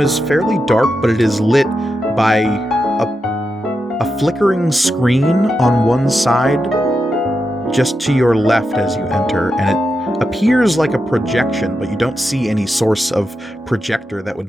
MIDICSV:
0, 0, Header, 1, 2, 480
1, 0, Start_track
1, 0, Key_signature, 4, "major"
1, 0, Tempo, 401606
1, 37, Time_signature, 4, 2, 24, 8
1, 17244, End_track
2, 0, Start_track
2, 0, Title_t, "Grand piano"
2, 0, Program_c, 0, 0
2, 41, Note_on_c, 0, 51, 62
2, 45, Note_on_c, 0, 35, 65
2, 454, Note_off_c, 0, 51, 0
2, 456, Note_off_c, 0, 35, 0
2, 500, Note_on_c, 0, 81, 75
2, 520, Note_on_c, 0, 57, 47
2, 521, Note_on_c, 0, 59, 46
2, 524, Note_on_c, 0, 61, 46
2, 524, Note_on_c, 0, 63, 50
2, 823, Note_on_c, 0, 83, 77
2, 837, Note_off_c, 0, 81, 0
2, 853, Note_off_c, 0, 57, 0
2, 854, Note_off_c, 0, 59, 0
2, 855, Note_off_c, 0, 61, 0
2, 855, Note_off_c, 0, 63, 0
2, 976, Note_off_c, 0, 83, 0
2, 995, Note_on_c, 0, 85, 96
2, 1006, Note_on_c, 0, 30, 62
2, 1415, Note_off_c, 0, 30, 0
2, 1438, Note_off_c, 0, 85, 0
2, 1481, Note_on_c, 0, 57, 47
2, 1483, Note_on_c, 0, 59, 44
2, 1486, Note_on_c, 0, 61, 45
2, 1491, Note_on_c, 0, 63, 51
2, 1799, Note_on_c, 0, 81, 63
2, 1812, Note_off_c, 0, 57, 0
2, 1812, Note_off_c, 0, 59, 0
2, 1814, Note_off_c, 0, 61, 0
2, 1817, Note_off_c, 0, 63, 0
2, 1942, Note_off_c, 0, 81, 0
2, 1962, Note_on_c, 0, 56, 64
2, 1963, Note_on_c, 0, 40, 63
2, 2371, Note_off_c, 0, 56, 0
2, 2372, Note_off_c, 0, 40, 0
2, 2416, Note_on_c, 0, 76, 78
2, 2438, Note_on_c, 0, 56, 49
2, 2441, Note_on_c, 0, 61, 46
2, 2446, Note_on_c, 0, 64, 55
2, 2489, Note_off_c, 0, 76, 0
2, 2747, Note_on_c, 0, 78, 89
2, 2769, Note_off_c, 0, 56, 0
2, 2770, Note_off_c, 0, 61, 0
2, 2772, Note_off_c, 0, 64, 0
2, 2922, Note_on_c, 0, 35, 66
2, 3192, Note_off_c, 0, 78, 0
2, 3236, Note_on_c, 0, 80, 102
2, 3330, Note_off_c, 0, 35, 0
2, 3383, Note_on_c, 0, 56, 51
2, 3388, Note_on_c, 0, 61, 44
2, 3396, Note_on_c, 0, 64, 57
2, 3676, Note_off_c, 0, 80, 0
2, 3720, Note_off_c, 0, 56, 0
2, 3722, Note_off_c, 0, 61, 0
2, 3726, Note_off_c, 0, 64, 0
2, 3867, Note_on_c, 0, 78, 78
2, 3869, Note_on_c, 0, 44, 64
2, 4282, Note_off_c, 0, 44, 0
2, 4310, Note_off_c, 0, 78, 0
2, 4342, Note_on_c, 0, 56, 51
2, 4345, Note_on_c, 0, 59, 43
2, 4350, Note_on_c, 0, 66, 51
2, 4360, Note_on_c, 0, 76, 73
2, 4430, Note_off_c, 0, 76, 0
2, 4664, Note_on_c, 0, 77, 71
2, 4678, Note_off_c, 0, 56, 0
2, 4680, Note_off_c, 0, 59, 0
2, 4682, Note_off_c, 0, 66, 0
2, 4827, Note_on_c, 0, 37, 60
2, 5240, Note_off_c, 0, 37, 0
2, 5256, Note_off_c, 0, 77, 0
2, 5308, Note_on_c, 0, 59, 50
2, 5316, Note_on_c, 0, 61, 41
2, 5319, Note_on_c, 0, 65, 50
2, 5640, Note_off_c, 0, 59, 0
2, 5644, Note_off_c, 0, 61, 0
2, 5646, Note_off_c, 0, 65, 0
2, 5786, Note_on_c, 0, 54, 59
2, 5788, Note_on_c, 0, 42, 59
2, 6199, Note_off_c, 0, 54, 0
2, 6200, Note_off_c, 0, 42, 0
2, 6243, Note_on_c, 0, 76, 84
2, 6256, Note_on_c, 0, 54, 47
2, 6261, Note_on_c, 0, 56, 47
2, 6263, Note_on_c, 0, 57, 43
2, 6266, Note_on_c, 0, 59, 42
2, 6266, Note_on_c, 0, 64, 54
2, 6562, Note_on_c, 0, 78, 85
2, 6582, Note_off_c, 0, 76, 0
2, 6595, Note_off_c, 0, 54, 0
2, 6597, Note_off_c, 0, 56, 0
2, 6598, Note_off_c, 0, 57, 0
2, 6599, Note_off_c, 0, 59, 0
2, 6599, Note_off_c, 0, 64, 0
2, 6713, Note_on_c, 0, 80, 90
2, 6734, Note_off_c, 0, 78, 0
2, 6737, Note_on_c, 0, 76, 61
2, 6738, Note_on_c, 0, 71, 62
2, 6742, Note_on_c, 0, 37, 63
2, 7157, Note_off_c, 0, 37, 0
2, 7171, Note_off_c, 0, 80, 0
2, 7218, Note_on_c, 0, 54, 49
2, 7222, Note_on_c, 0, 57, 44
2, 7225, Note_on_c, 0, 56, 44
2, 7227, Note_on_c, 0, 59, 44
2, 7230, Note_on_c, 0, 64, 50
2, 7506, Note_off_c, 0, 76, 0
2, 7524, Note_on_c, 0, 76, 80
2, 7555, Note_off_c, 0, 54, 0
2, 7558, Note_off_c, 0, 57, 0
2, 7559, Note_off_c, 0, 56, 0
2, 7560, Note_off_c, 0, 59, 0
2, 7562, Note_off_c, 0, 64, 0
2, 7651, Note_off_c, 0, 71, 0
2, 7679, Note_off_c, 0, 76, 0
2, 7690, Note_on_c, 0, 73, 72
2, 7707, Note_on_c, 0, 37, 61
2, 7707, Note_on_c, 0, 53, 66
2, 7708, Note_on_c, 0, 68, 53
2, 7710, Note_on_c, 0, 65, 54
2, 7993, Note_off_c, 0, 73, 0
2, 8025, Note_on_c, 0, 75, 92
2, 8028, Note_off_c, 0, 68, 0
2, 8046, Note_on_c, 0, 68, 59
2, 8048, Note_on_c, 0, 71, 56
2, 8120, Note_off_c, 0, 37, 0
2, 8120, Note_off_c, 0, 53, 0
2, 8177, Note_on_c, 0, 53, 52
2, 8184, Note_on_c, 0, 59, 47
2, 8185, Note_on_c, 0, 61, 44
2, 8188, Note_on_c, 0, 63, 52
2, 8470, Note_off_c, 0, 75, 0
2, 8506, Note_off_c, 0, 68, 0
2, 8506, Note_off_c, 0, 71, 0
2, 8509, Note_on_c, 0, 77, 85
2, 8516, Note_off_c, 0, 53, 0
2, 8519, Note_off_c, 0, 59, 0
2, 8520, Note_off_c, 0, 61, 0
2, 8521, Note_off_c, 0, 63, 0
2, 8524, Note_on_c, 0, 68, 55
2, 8524, Note_on_c, 0, 71, 57
2, 8617, Note_off_c, 0, 65, 0
2, 8660, Note_on_c, 0, 32, 62
2, 9077, Note_off_c, 0, 32, 0
2, 9137, Note_on_c, 0, 53, 46
2, 9142, Note_on_c, 0, 59, 42
2, 9142, Note_on_c, 0, 61, 46
2, 9149, Note_on_c, 0, 63, 55
2, 9418, Note_off_c, 0, 77, 0
2, 9425, Note_off_c, 0, 68, 0
2, 9425, Note_off_c, 0, 71, 0
2, 9476, Note_off_c, 0, 53, 0
2, 9479, Note_off_c, 0, 59, 0
2, 9479, Note_off_c, 0, 61, 0
2, 9482, Note_off_c, 0, 63, 0
2, 9629, Note_on_c, 0, 35, 64
2, 10043, Note_off_c, 0, 35, 0
2, 10094, Note_on_c, 0, 75, 66
2, 10103, Note_on_c, 0, 57, 46
2, 10107, Note_on_c, 0, 59, 45
2, 10112, Note_on_c, 0, 61, 47
2, 10113, Note_on_c, 0, 63, 53
2, 10167, Note_off_c, 0, 75, 0
2, 10434, Note_on_c, 0, 78, 81
2, 10440, Note_off_c, 0, 57, 0
2, 10442, Note_off_c, 0, 59, 0
2, 10444, Note_off_c, 0, 61, 0
2, 10445, Note_off_c, 0, 63, 0
2, 10450, Note_on_c, 0, 75, 60
2, 10454, Note_on_c, 0, 69, 58
2, 10590, Note_on_c, 0, 30, 61
2, 10892, Note_on_c, 0, 80, 82
2, 10896, Note_off_c, 0, 75, 0
2, 10914, Note_on_c, 0, 75, 59
2, 10915, Note_on_c, 0, 73, 61
2, 10923, Note_off_c, 0, 78, 0
2, 11004, Note_off_c, 0, 30, 0
2, 11063, Note_on_c, 0, 57, 45
2, 11069, Note_on_c, 0, 59, 42
2, 11069, Note_on_c, 0, 61, 43
2, 11073, Note_on_c, 0, 63, 53
2, 11344, Note_off_c, 0, 80, 0
2, 11352, Note_off_c, 0, 69, 0
2, 11374, Note_on_c, 0, 80, 78
2, 11401, Note_off_c, 0, 57, 0
2, 11403, Note_off_c, 0, 59, 0
2, 11403, Note_off_c, 0, 61, 0
2, 11405, Note_off_c, 0, 63, 0
2, 11504, Note_off_c, 0, 75, 0
2, 11505, Note_off_c, 0, 73, 0
2, 11527, Note_off_c, 0, 80, 0
2, 11540, Note_on_c, 0, 81, 83
2, 11554, Note_on_c, 0, 41, 65
2, 11563, Note_on_c, 0, 75, 57
2, 11566, Note_on_c, 0, 72, 57
2, 11967, Note_off_c, 0, 41, 0
2, 12025, Note_on_c, 0, 55, 47
2, 12029, Note_on_c, 0, 57, 42
2, 12031, Note_on_c, 0, 62, 43
2, 12034, Note_on_c, 0, 65, 51
2, 12035, Note_on_c, 0, 63, 39
2, 12362, Note_off_c, 0, 55, 0
2, 12364, Note_off_c, 0, 57, 0
2, 12365, Note_off_c, 0, 62, 0
2, 12367, Note_off_c, 0, 63, 0
2, 12367, Note_off_c, 0, 65, 0
2, 12506, Note_on_c, 0, 36, 57
2, 12923, Note_off_c, 0, 36, 0
2, 12936, Note_off_c, 0, 81, 0
2, 12948, Note_off_c, 0, 75, 0
2, 12949, Note_off_c, 0, 72, 0
2, 12984, Note_on_c, 0, 55, 44
2, 12986, Note_on_c, 0, 62, 42
2, 12988, Note_on_c, 0, 57, 41
2, 12990, Note_on_c, 0, 63, 40
2, 12995, Note_on_c, 0, 65, 47
2, 13322, Note_off_c, 0, 55, 0
2, 13323, Note_off_c, 0, 62, 0
2, 13324, Note_off_c, 0, 57, 0
2, 13324, Note_on_c, 0, 40, 57
2, 13325, Note_off_c, 0, 63, 0
2, 13328, Note_off_c, 0, 65, 0
2, 13419, Note_on_c, 0, 52, 50
2, 13480, Note_on_c, 0, 76, 63
2, 13522, Note_on_c, 0, 56, 53
2, 13621, Note_on_c, 0, 61, 66
2, 17244, Note_off_c, 0, 40, 0
2, 17244, Note_off_c, 0, 52, 0
2, 17244, Note_off_c, 0, 56, 0
2, 17244, Note_off_c, 0, 61, 0
2, 17244, Note_off_c, 0, 76, 0
2, 17244, End_track
0, 0, End_of_file